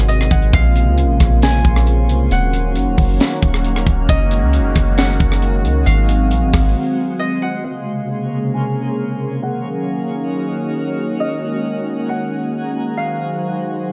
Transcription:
0.00 0.30 G#1 loud
0.00 2.28 C3 medium
0.00 0.52 D#3 medium
0.00 0.52 F#3 medium
0.00 0.51 G#3 medium
0.00 2.28 G#3 medium
0.00 0.50 F#4 medium
0.00 0.52 F#4 medium
0.00 0.52 C5 medium
0.00 0.37 F5 medium
0.08 1.87 D#5 medium
0.08 closed hi-hat medium
0.21 cross-stick medium
0.31 0.53 G#1 loud
0.31 0.60 F#5 medium
0.31 kick loud
0.31 closed hi-hat medium
0.42 closed hi-hat soft
0.53 0.88 A#1 loud
0.53 2.29 C#3 medium
0.53 2.29 A#3 medium
0.53 2.29 F4 medium
0.53 2.29 G#4 medium
0.53 2.30 C5 medium
0.53 2.29 C#5 medium
0.53 2.20 F5 loud
0.53 kick loud
0.53 closed hi-hat medium
0.76 closed hi-hat medium
0.87 1.05 C#2 loud
0.98 closed hi-hat medium
1.03 1.19 A#1 loud
1.20 1.63 A#1 loud
1.20 kick medium
1.20 cross-stick loud
1.20 closed hi-hat medium
1.42 2.93 G#5 medium
1.42 snare loud
1.42 closed hi-hat medium
1.65 2.11 A#1 loud
1.65 kick loud
1.65 closed hi-hat medium
1.76 cross-stick medium
1.87 closed hi-hat medium
2.09 2.30 C2 loud
2.09 closed hi-hat medium
2.31 2.77 D#1 loud
2.31 7.61 D#3 medium
2.31 4.07 F#3 medium
2.31 5.83 A#3 medium
2.31 5.83 C#4 medium
2.31 4.07 C#4 medium
2.31 4.07 F#4 medium
2.31 3.93 F#5 loud
2.31 4.07 F6 medium
2.31 closed hi-hat medium
2.53 closed hi-hat medium
2.75 2.88 F#1 loud
2.75 closed hi-hat medium
2.87 2.97 D#1 loud
2.98 3.19 F#1 loud
2.98 kick medium
2.98 open hi-hat medium
3.20 snare loud
3.20 closed hi-hat medium
3.42 3.85 D#1 loud
3.42 kick loud
3.42 closed hi-hat medium
3.54 cross-stick loud
3.65 closed hi-hat medium
3.76 cross-stick medium
3.87 4.08 D#1 loud
3.87 kick loud
3.87 closed hi-hat medium
4.09 4.44 F#1 loud
4.09 7.61 G#3 medium
4.09 5.85 A#3 medium
4.09 7.61 F#4 medium
4.09 5.85 G#4 medium
4.09 5.85 D#5 medium
4.09 5.87 D#5 loud
4.09 kick loud
4.09 closed hi-hat medium
4.31 closed hi-hat medium
4.42 4.60 C#2 loud
4.53 closed hi-hat medium
4.59 4.75 F#1 loud
4.75 5.18 F#1 loud
4.75 kick medium
4.75 cross-stick loud
4.75 closed hi-hat medium
4.98 5.92 F#5 loud
4.98 snare loud
4.98 closed hi-hat medium
5.20 5.66 F#1 loud
5.20 kick loud
5.20 closed hi-hat medium
5.32 cross-stick medium
5.42 closed hi-hat medium
5.64 5.86 C#2 loud
5.64 closed hi-hat medium
5.86 6.33 G#1 loud
5.86 7.63 F#3 medium
5.86 7.63 G#3 medium
5.86 7.63 C4 medium
5.86 7.63 F#4 medium
5.86 7.63 C5 medium
5.86 7.48 F5 loud
5.86 closed hi-hat medium
6.09 closed hi-hat medium
6.31 6.44 A#1 loud
6.31 closed hi-hat medium
6.42 6.53 G#1 loud
6.53 6.75 G#1 loud
6.53 kick medium
6.53 cross-stick loud
6.53 open hi-hat medium
7.19 8.98 D#5 medium
7.42 7.71 F#5 medium
7.64 9.41 C3 medium
7.64 9.41 C#3 medium
7.64 9.41 G#3 medium
7.64 12.94 A#3 medium
7.64 9.41 A#3 medium
7.64 11.17 G#4 medium
7.64 9.41 G#4 medium
7.64 9.41 C5 medium
7.64 11.17 C#5 medium
7.64 9.31 F5 loud
8.54 10.04 G#5 medium
9.42 12.94 D#3 medium
9.42 11.18 F#3 medium
9.42 12.94 C#4 medium
9.42 12.94 D#4 medium
9.42 11.18 F#4 medium
9.42 11.03 F#5 loud
9.42 11.18 F6 medium
11.20 13.92 G#3 medium
11.20 13.92 F#4 medium
11.20 12.96 G#4 medium
11.20 12.96 A#4 medium
11.20 12.98 D#5 medium
11.20 12.96 F#5 medium
12.09 13.03 F#5 medium
12.97 13.92 D#3 medium
12.97 13.92 F#3 medium
12.97 13.92 F#4 medium
12.97 13.92 C5 medium
12.97 13.92 F5 medium
12.97 13.92 G#5 medium

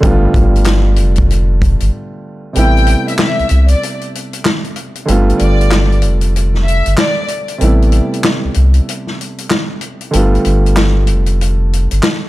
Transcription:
0.00 0.27 G1 loud
0.00 2.50 D3 medium
0.00 2.51 G3 medium
0.00 2.52 A3 medium
0.00 kick loud
0.00 closed hi-hat loud
0.05 2.53 B3 medium
0.05 2.53 F4 medium
0.34 1.00 G1 loud
0.34 kick medium
0.34 closed hi-hat medium
0.56 closed hi-hat soft
0.64 snare loud
0.64 clap medium
0.64 closed hi-hat medium
0.96 1.77 F1 medium
0.96 closed hi-hat medium
1.16 kick medium
1.16 closed hi-hat medium
1.31 closed hi-hat medium
1.62 kick medium
1.62 closed hi-hat medium
1.80 1.90 G1 medium
1.80 closed hi-hat medium
2.53 2.95 A1 loud
2.53 5.03 C3 medium
2.53 5.04 G3 medium
2.53 5.04 A3 medium
2.53 3.04 G5 loud
2.53 closed hi-hat loud
2.57 5.05 B3 medium
2.57 5.06 E4 medium
2.77 closed hi-hat soft
2.87 closed hi-hat medium
3.07 3.17 E5 medium
3.07 closed hi-hat medium
3.18 3.67 E5 medium
3.18 snare loud
3.18 clap medium
3.39 3.44 C2 soft
3.39 closed hi-hat soft
3.49 3.75 C2 medium
3.49 closed hi-hat medium
3.68 3.98 D5 medium
3.68 closed hi-hat medium
3.83 closed hi-hat medium
4.01 closed hi-hat soft
4.15 closed hi-hat medium
4.33 closed hi-hat medium
4.45 snare loud
4.45 clap medium
4.64 closed hi-hat soft
4.76 closed hi-hat medium
4.95 closed hi-hat soft
5.05 5.33 G1 loud
5.05 7.56 D3 medium
5.05 7.56 G3 medium
5.05 7.57 A3 medium
5.05 closed hi-hat loud
5.10 7.58 B3 medium
5.10 7.58 F4 medium
5.30 closed hi-hat soft
5.39 6.05 G1 loud
5.39 5.88 D5 medium
5.39 closed hi-hat medium
5.61 closed hi-hat soft
5.71 snare loud
5.71 clap medium
5.92 closed hi-hat soft
6.02 6.82 F1 medium
6.02 closed hi-hat medium
6.21 closed hi-hat medium
6.36 closed hi-hat medium
6.54 snare soft
6.65 6.94 E5 medium
6.65 closed hi-hat medium
6.86 6.96 G1 medium
6.86 closed hi-hat medium
6.98 7.26 D5 medium
6.98 snare loud
6.98 clap medium
7.28 closed hi-hat medium
7.48 closed hi-hat medium
7.58 8.01 A1 loud
7.58 10.08 C3 medium
7.58 10.09 G3 medium
7.58 10.10 A3 medium
7.58 closed hi-hat loud
7.62 10.10 B3 medium
7.62 10.11 E4 medium
7.82 closed hi-hat soft
7.92 closed hi-hat medium
8.14 closed hi-hat soft
8.24 snare loud
8.24 clap medium
8.45 8.49 C2 soft
8.54 8.80 C2 loud
8.54 closed hi-hat medium
8.74 closed hi-hat medium
8.89 closed hi-hat medium
9.07 snare soft
9.21 closed hi-hat medium
9.38 closed hi-hat medium
9.50 snare loud
9.50 clap medium
9.81 closed hi-hat medium
10.01 closed hi-hat soft
10.11 10.38 G1 loud
10.11 12.29 D3 medium
10.11 12.29 G3 medium
10.11 12.29 A3 medium
10.11 closed hi-hat loud
10.15 12.29 B3 medium
10.15 12.29 F4 medium
10.35 closed hi-hat soft
10.45 11.11 G1 loud
10.45 closed hi-hat medium
10.66 closed hi-hat soft
10.77 snare loud
10.77 clap medium
11.07 11.88 F1 loud
11.07 closed hi-hat medium
11.26 closed hi-hat medium
11.41 closed hi-hat medium
11.73 closed hi-hat medium
11.91 12.01 G1 medium
11.91 closed hi-hat medium
12.03 snare loud
12.03 clap medium

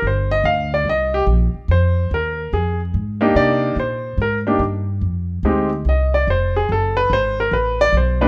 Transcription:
0.02 0.43 G1 medium
0.07 0.32 C5 medium
0.31 0.45 D#5 medium
0.44 0.84 D2 medium
0.44 0.72 F5 medium
0.74 0.87 D5 medium
0.85 1.26 C2 medium
0.89 1.14 D#5 medium
1.14 1.22 G4 medium
1.27 1.53 A#1 medium
1.54 muted upright bass stroke soft
1.68 2.09 F2 medium
1.68 2.09 C5 medium
2.11 2.51 D#2 medium
2.11 2.51 A#4 medium
2.53 2.93 F2 medium
2.53 2.80 G#4 medium
2.94 3.34 G#2 medium
3.21 3.74 A#3 medium
3.21 3.74 D4 medium
3.21 3.74 D#4 medium
3.21 3.74 G4 medium
3.35 3.76 C3 medium
3.35 3.75 D5 medium
3.76 4.17 A#2 medium
3.76 4.17 C5 medium
4.17 4.58 G#2 medium
4.22 4.37 A#4 medium
4.47 4.59 A#3 medium
4.47 4.59 D4 medium
4.47 4.60 D#4 medium
4.47 4.60 G4 medium
4.59 5.00 G2 medium
5.01 5.42 F2 medium
5.43 5.83 D2 medium
5.43 5.69 G#3 medium
5.43 5.69 C4 medium
5.43 5.69 D#4 medium
5.43 5.69 G4 medium
5.85 6.25 C2 medium
5.85 6.13 D#5 medium
6.14 6.27 D5 medium
6.27 6.67 F1 medium
6.27 6.55 C5 medium
6.56 6.69 G#4 medium
6.69 7.09 F#1 medium
6.69 6.97 A4 medium
6.97 7.10 B4 medium
7.10 7.50 G#1 medium
7.10 7.38 C5 medium
7.40 7.52 A#4 medium
7.51 7.92 A1 medium
7.51 7.79 B4 medium
7.81 7.94 D5 medium
7.92 8.28 B1 medium
7.97 8.21 C5 medium
8.21 8.28 A#3 medium
8.21 8.28 D4 medium
8.21 8.28 D#4 medium
8.21 8.28 G4 medium
8.21 8.28 B4 medium

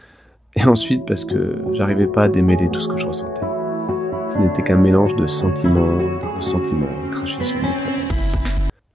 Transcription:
0.60 4.31 E3 medium
0.60 8.06 A3 medium
0.60 1.26 E4 loud
0.60 8.06 F#4 medium
0.60 6.19 C#5 medium
1.30 1.63 F#4 medium
1.66 1.85 F#4 medium
1.89 1.99 E4 medium
2.01 2.20 F#4 medium
2.25 2.44 F#4 medium
2.48 2.67 G#4 medium
2.71 3.37 F#4 medium
3.42 3.86 E4 medium
3.88 4.08 F#4 medium
4.12 4.31 E4 medium
4.35 8.06 D3 medium
4.35 5.01 D4 medium
5.06 5.39 F#4 medium
5.41 5.60 F#4 medium
5.64 5.74 E4 medium
5.76 5.95 F#4 medium
5.99 6.19 F#4 medium
6.23 8.08 C#4 medium
6.23 6.42 G#4 medium
6.23 swell medium
6.46 7.36 F#4 medium
7.40 7.59 B3 medium
7.63 8.07 C#4 loud
8.10 8.33 F#1 loud
8.10 8.70 E4 loud
8.10 kick loud
8.10 closed hi-hat medium
8.10 crash medium
8.34 8.56 F#1 loud
8.34 kick medium
8.34 closed hi-hat medium
8.45 snare medium
8.57 8.70 F#1 loud
8.57 closed hi-hat medium

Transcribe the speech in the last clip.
et ensuite parce que j'arrivais pas à démêler tout ce que je ressentais. Ce n'était qu'un mélange de sentiments, de ressentiments crachés sur mon traitement de texte.